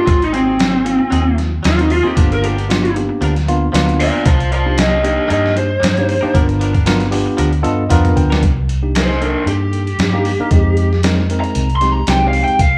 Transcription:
0.05 G#1 F#3 C4 D#4 F4 G#4, kick, closed hi-hat
0.20 D#4, muted clean electric guitar stroke, closed hi-hat
0.32 F#3 C4 D#4 G#4, closed hi-hat
0.46 A#3 C4 D#4 F#4 G#4
0.58 muted clean electric guitar stroke, snare, closed hi-hat
0.85 A#3 C4 D#4 F4, muted clean electric guitar stroke, closed hi-hat
0.99 muted clean electric guitar stroke
1.10 D#2 F#3 C4 D#4 G#4, closed hi-hat
1.26 muted clean electric guitar stroke
1.38 muted clean electric guitar stroke, snare, closed hi-hat
1.63 D#2 F#3 C4 D#4 F4 G#4, snare, closed hi-hat
1.77 A#3 C4 D#4 F#4, muted clean electric guitar stroke, closed hi-hat
1.90 F4, muted clean electric guitar stroke, open hi-hat
2.03 A#3 C4 D#4 F4 G4 G#4
2.15 G1 F3 A#3 B3 D4 F4 A#4, kick, closed hi-hat
2.30 A#4, muted clean electric guitar stroke, closed hi-hat
2.42 F3 B3 D4 G4 A#4, closed hi-hat
2.56 B3 D4 A#4, closed hi-hat
2.68 A#3 B3 D4 F4, muted clean electric guitar stroke, snare, closed hi-hat
2.85 closed hi-hat
2.95 A#3 B3 D4 G4, muted clean electric guitar stroke, closed hi-hat
3.09 muted clean electric guitar stroke
3.21 D2 F3 B3 D4 A#4, closed hi-hat
3.35 muted clean electric guitar stroke, snare, closed hi-hat
3.46 A#3 B3 D4 F4, muted clean electric guitar stroke, closed hi-hat
3.72 D2 F3 A#3 B3 D4 F4 A#4, snare, closed hi-hat
3.86 muted clean electric guitar stroke, closed hi-hat
3.99 D5 F5, muted clean electric guitar stroke, open hi-hat
4.13 B3 D4 A#4
4.25 C2 G3 D4 D#4 A#4 C5 F5, kick, closed hi-hat
4.39 muted clean electric guitar stroke, closed hi-hat
4.51 G3 D4 D#4 A#4 C5 F5, closed hi-hat
4.66 A#3 D4 D#4 G4 A#4
4.77 G4 D#5, muted clean electric guitar stroke, snare, closed hi-hat
5.03 A#3 D4 D#4 G4 D#5, muted clean electric guitar stroke, closed hi-hat
5.17 muted clean electric guitar stroke
5.28 G2 G3 D4 D#4 G4 A#4 D#5, closed hi-hat
5.43 muted clean electric guitar stroke, snare
5.55 C5, muted clean electric guitar stroke, closed hi-hat
5.80 G2 G3 D4 D#4 A#4, closed hi-hat
5.84 snare
5.95 A#3 D4 D#4 G4, muted clean electric guitar stroke, closed hi-hat
6.07 muted clean electric guitar stroke, open hi-hat
6.21 A#3 D4 D#4 G4 A#4, muted fingered electric bass stroke
6.33 G1 F3 B3 D4 F4 A#4, kick, closed hi-hat
6.48 muted clean electric guitar stroke, closed hi-hat
6.59 F3 B3 D4 A#4, closed hi-hat
6.73 B3 D4 A#4, kick, closed hi-hat
6.85 B3 D4 F4 A#4, muted clean electric guitar stroke, snare, closed hi-hat
7.00 snare, closed hi-hat
7.11 B3 D4 F4 G4, muted clean electric guitar stroke, open hi-hat
7.26 muted clean electric guitar stroke
7.37 D2 F3 B3 D4 A#4, closed hi-hat
7.53 muted clean electric guitar stroke, closed hi-hat
7.63 G2 B3 D4 F4 A4 D#5, muted clean electric guitar stroke, closed hi-hat
7.90 F2 F3 B3 D4 F4 A#4 F5, kick, closed hi-hat
8.05 muted clean electric guitar stroke, closed hi-hat, mid tom
8.16 D2 G5, muted clean electric guitar stroke, kick, closed hi-hat
8.30 B3 D4 A#4, snare
8.43 C2, kick, closed hi-hat
8.69 closed hi-hat
8.82 A#3 D4 D#4 G4
8.95 D#4 C5, snare, closed hi-hat
9.11 snare
9.21 A#3 D4 D#4 A4 A#4, closed hi-hat
9.46 G2 G4, closed hi-hat
9.73 closed hi-hat
9.87 closed hi-hat
9.99 G2, snare, closed hi-hat
10.13 A#3 D4 D#4 G4
10.25 open hi-hat
10.40 A#3 D4 D#4 A#4, muted fingered electric bass stroke
10.51 F2 G#3 C4 D#4 G4, kick, closed hi-hat
10.77 closed hi-hat
10.93 snare
11.03 G#3 C4 D#4 A#4, snare, closed hi-hat
11.18 snare
11.30 G#3 C4 D#4 A#4, closed hi-hat
11.40 A#5, closed hi-hat
11.55 C2, closed hi-hat
11.70 closed hi-hat
11.76 C6
11.81 G#3 C4 D#4 G4, snare, closed hi-hat
11.92 A#5
12.07 C2 G#3 C4 D#4 G4 G5, snare, closed hi-hat
12.28 F5
12.33 open hi-hat
12.44 G5, closed hi-hat
12.59 C2 F5, kick, closed hi-hat

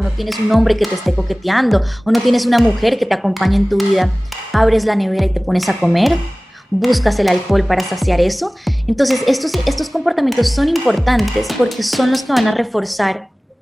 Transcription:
0.32 finger snap
0.54 kick
0.84 finger snap
1.06 kick
1.71 kick
2.15 finger snap
2.58 finger snap, kick
3.37 finger snap
3.45 kick
3.80 finger snap
4.02 kick
4.32 finger snap
4.54 kick
5.19 kick
5.63 finger snap
6.06 finger snap, kick
6.84 finger snap
6.93 kick
7.28 finger snap
7.50 kick
7.80 finger snap
8.02 kick
8.67 kick
9.11 finger snap
9.54 finger snap, kick
10.32 finger snap
10.41 kick
10.76 finger snap
10.97 kick
11.19 finger snap, kick
11.28 finger snap
11.50 kick, snare, closed hi-hat
11.71 closed hi-hat
11.93 kick, snare, closed hi-hat
12.15 closed hi-hat
12.37 kick, snare, closed hi-hat

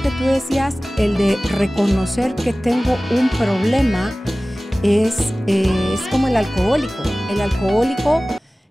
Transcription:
Already playing: E4
0.04 E1 E2 B2, kick, closed hi-hat
0.35 E2 B2, closed hi-hat
0.51 E1 E2 C#3, snare, closed hi-hat
0.81 E2 C#3 E5, snare, closed hi-hat
0.97 B1 E2 D3, kick, closed hi-hat
1.16 D5
1.28 E2 D3 B4, closed hi-hat
1.43 D2 E2 C#3 D5, kick, snare, closed hi-hat
1.62 E5
1.76 E2 C#3, snare
1.86 snare
1.91 B1 B2 F#3, kick, closed hi-hat
2.22 B2 F#3 A3 B3 C#4 D#4 F#4, closed hi-hat
2.37 D#2 B2 G#3, snare, closed hi-hat
2.69 B2 G#3 D#4, closed hi-hat
2.73 B4
2.84 F#2 B2 A3 D#4 B4, kick, snare, closed hi-hat
3.03 D#4 B4
3.15 B2 A3, closed hi-hat
3.19 F#4 A4
3.31 A2 B2 G#3 F#4 A4, kick, snare, closed hi-hat
3.47 F#4 A4
3.62 G#2 B2 G#3 D#4, snare, closed hi-hat
3.77 B1 B2 F#3, kick, closed hi-hat
4.08 B2 F#3, closed hi-hat
4.25 B1 B2 G#3, snare, closed hi-hat
4.56 B2 G#3, snare, closed hi-hat
4.72 F#2 B2 A3, kick, closed hi-hat
5.03 B2 A3, snare, closed hi-hat
5.18 A2 B2 G#3 A3 B3 C#4 D#4 F#4, kick, snare, closed hi-hat
5.49 B2 G#3, snare, closed hi-hat
5.64 E1 E2 B2 G#3 B3 D4 E4 F#4, kick, closed hi-hat
5.68 D5
5.96 E2 B2, closed hi-hat
6.00 G4
6.11 G#1 E2 C#3, snare, closed hi-hat
6.42 E2 C#3 B4, closed hi-hat
6.57 A1 A2 E3, kick, closed hi-hat
6.78 E5
6.88 A2 G3, closed hi-hat
7.04 G2 A2 F#3 A3 B3 C#4 E4 G4, kick, snare, closed hi-hat
7.09 B4
7.36 C#2 A2 F#3, snare, closed hi-hat
7.51 B1 B2 F#3, kick, closed hi-hat
7.55 E5
7.70 F#5
7.82 B2 F#3, closed hi-hat
7.97 B1 B2 G#3, snare, closed hi-hat
8.28 B2 G#3 A3 B3 C#4 D#4 F#4, snare, closed hi-hat

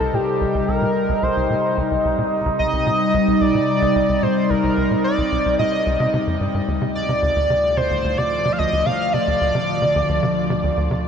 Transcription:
Already playing: C3 G3 D#4 A4
0.00 C2
0.14 A#2 G4
0.41 C2
0.55 C2
0.68 C2 A#4
0.82 A#2
1.09 C2
1.23 C2 C5
1.37 C2
1.50 A#2
1.77 C2
1.91 C2
2.05 C2
2.18 A#2
2.32 G3
2.46 C2
2.59 C2 D#5
2.73 C2
2.87 A#2
3.14 C2
3.28 C2
3.41 C2 D5
3.55 A#2
3.82 C2
3.96 C2
4.09 C2
4.23 A#2 C5
4.50 C2 A#4
4.64 C2
4.77 C2
4.91 A#2
5.04 D5
5.18 C2
5.32 C2
5.46 C2
5.59 A#2 D#5
5.86 C2
6.00 C3
6.14 C3
6.27 F2
6.41 G2
6.54 G2
6.68 D2 A2 F3
6.82 C3
6.95 D5
7.09 C3
7.23 D2
7.36 D2
7.50 C3
7.77 C3 C5
7.91 D2
8.04 D2
8.18 C3 D5
8.45 C3
8.52 F5
8.58 D2 D#5
8.73 D2
8.86 C3 F5
9.13 C3 D5
9.27 D2
9.41 D2
9.55 C3
9.82 C3
9.96 D2
10.09 D2
10.23 C3
10.50 C3
10.64 D2
10.77 D2
10.91 C3

